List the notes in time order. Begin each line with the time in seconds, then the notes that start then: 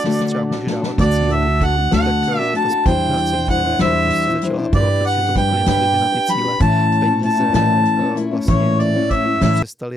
Already playing: D5
0.04 D3 A3 D4 F#4 A4, snare
0.20 snare
0.51 D4 F#4 A4, snare
0.67 A3 D4 F#4 A4, snare
0.82 D4 F#4 A4, snare
0.98 D2 D3 A3 D4 F#4 A4 D5, kick, closed hi-hat
1.30 E5, closed hi-hat
1.45 D4 F#4 A4
1.60 A3 D4 F#4 A4 F#5, kick, closed hi-hat
1.76 D4 F#4 A4
1.91 D2 D3 A3 D4 F#4 A4 F#5, snare, closed hi-hat
2.23 closed hi-hat
2.38 D4 F#4 A4 E5
2.53 A3 D4 F#4 A4 A5, closed hi-hat
2.70 D4 F#4 A4
2.85 E2 E3 G3 D4 E4 C5 G5, kick, closed hi-hat
3.17 closed hi-hat
3.33 D4 E4 C5
3.47 G3 D4 E4 C5 F#5, kick, closed hi-hat
3.64 D4 E4 C5
3.79 E2 E3 G3 D4 E4 C5 E5, snare, closed hi-hat
4.10 closed hi-hat
4.27 D4 E4 C5
4.41 G3 D4 E4 C5, closed hi-hat
4.57 D4 E4 C5
4.73 G2 G3 D4 G4 B4 D5, kick, closed hi-hat
5.05 F#5, closed hi-hat
5.21 D4 G4 B4
5.35 G3 D4 G4 B4 G5, kick, closed hi-hat
5.51 D4 G4 B4
5.66 G2 G3 D4 G4 B4 G5, snare, closed hi-hat
5.98 closed hi-hat
6.12 D4 G4 B4
6.28 G3 D4 G4 B4 B5, closed hi-hat
6.44 D4 G4 B4
6.59 A2 E3 A3 C#4 E4 C#5 A5, kick, closed hi-hat
6.92 closed hi-hat
7.05 A3 C#4 E4 C#5
7.21 A3 C#4 E4 C#5 A5, closed hi-hat
7.37 A3 C#4 E4 C#5
7.53 A2 E3 A3 C#4 E4 C#5 A5, snare, closed hi-hat
7.85 closed hi-hat
7.99 A3 C#4 E4 C#5
8.14 A3 C#4 E4 C#5, closed hi-hat
8.31 A3 C#4 E4 C#5
8.47 A2 E3 A3 C#4 E4 C#5, kick, closed hi-hat
8.80 D5, closed hi-hat
8.94 A3 C#4 E4 C#5
9.10 A3 C#4 E4 C#5 E5, kick, closed hi-hat
9.25 A3 C#4 E4 C#5
9.41 A2 E3 A3 C#4 E4 C#5 E5, snare, closed hi-hat